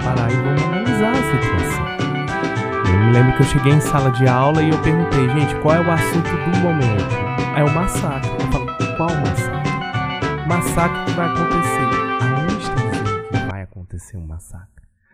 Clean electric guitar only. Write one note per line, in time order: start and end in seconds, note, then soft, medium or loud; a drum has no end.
0.00 0.10 F#4 medium
0.16 muted clean electric guitar stroke medium
0.29 0.39 C5 medium
0.45 0.53 F#4 medium
0.57 0.67 C5 medium
0.73 0.81 F#5 medium
0.86 0.96 F#5 medium
1.01 1.09 F#5 medium
1.30 1.38 F#4 medium
1.42 1.52 C5 medium
1.58 1.66 F#4 medium
1.70 1.80 C5 medium
1.86 1.95 F#5 medium
1.99 2.09 F#5 medium
2.15 2.23 F#5 medium
2.28 2.38 G4 medium
2.44 2.52 G4 medium
2.57 2.66 A4 medium
2.72 2.80 G4 medium
2.85 2.95 A4 medium
3.01 3.09 G5 medium
3.14 3.23 G5 medium
3.29 3.37 G5 medium
3.57 3.65 G4 medium
3.70 3.80 A4 medium
3.86 3.94 G4 medium
3.99 4.09 G4 medium
4.14 4.22 G5 medium
4.26 4.36 G5 medium
4.42 4.50 G5 medium
4.55 4.65 G4 medium
4.71 4.79 G4 medium
4.84 4.93 A4 medium
5.00 5.07 G4 medium
5.13 5.22 A4 medium
5.28 5.36 G5 medium
5.41 5.50 G5 medium
5.56 muted clean electric guitar stroke medium
5.85 5.92 G4 medium
5.97 6.07 A4 medium
6.12 6.20 G4 medium
6.25 6.34 A4 medium
6.41 6.49 G5 medium
6.53 6.63 G5 medium
6.69 6.77 G5 medium
6.82 6.91 E4 medium
6.98 7.06 E4 medium
7.10 7.20 B4 medium
7.26 7.34 E4 medium
7.38 7.48 B4 medium
7.54 muted clean electric guitar stroke medium
7.67 7.76 E5 medium
7.82 7.90 E5 medium
8.11 8.19 E4 medium
8.24 8.33 B4 medium
8.40 8.47 C4 medium
8.52 8.62 B4 medium
8.68 8.76 E5 medium
8.81 8.90 E5 medium
8.96 9.04 E5 medium
9.08 9.18 F#4 medium
9.25 9.33 F#4 medium
9.38 9.47 C5 medium
9.53 9.61 F#4 medium
9.66 9.75 C5 medium
9.81 9.89 F#5 medium
9.94 10.04 F#5 medium
10.10 10.17 F#5 medium
10.38 10.46 F#4 medium
10.51 10.60 C5 medium
10.66 10.74 F#4 medium
10.79 10.89 C5 medium
10.95 11.02 F#5 medium
11.07 11.17 F#5 medium
11.23 11.31 F#5 medium
11.36 11.45 G4 medium
11.51 11.59 G4 medium
11.64 11.74 A4 medium
11.80 11.87 G4 medium
11.93 12.02 A4 medium
12.08 12.16 G5 medium
12.21 12.30 G5 medium
12.36 12.44 G5 medium
12.64 12.72 G4 medium
12.77 12.87 A4 medium
12.92 13.00 G4 medium
13.06 13.15 A4 medium
13.34 13.44 G5 medium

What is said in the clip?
parar e vamos analisar a situação. Eu me lembro que eu cheguei em sala de aula e eu perguntei, gente, qual é o assunto do momento? É o massacre. Eu falo, qual massacre? Massacre que vai acontecer. Aonde está dizendo que vai acontecer um massacre?